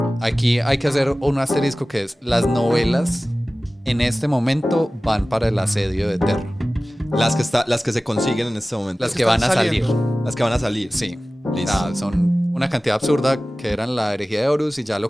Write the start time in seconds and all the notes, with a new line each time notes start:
Already playing: A#2
0.32 A#2
0.71 C#3
0.85 D3
1.10 C#3
1.26 D3
1.49 F3 G#3 B3 D4 G4
2.29 F3
2.41 D#3 G3 A#3 C4 G4
2.57 D3
2.70 D#3
2.83 F3
3.08 C3
3.22 A#2
3.48 D2
3.63 G2
3.87 A#2
4.01 A2
4.62 D#3 G3 A3 C4 F4
5.04 D3
5.18 C3
5.43 A#2
5.57 G#2
5.82 C2
5.97 F2
6.21 G#2 F3 G#3 B3 D4 G4
6.35 G2
6.60 B2
6.75 D3
7.00 D#3
7.12 D#3 G3 A#3 C4 G4
8.16 D#3 G3 A3 C4 F4
9.37 C3
9.76 A#2
9.88 D3 G#3 A#3 C4 F4
10.55 D3
10.94 C3
11.45 D3 F3 A#3 C4 F4
11.73 G3
12.12 F3
13.02 D3 G#3 A#3 C4 F4
13.69 G#2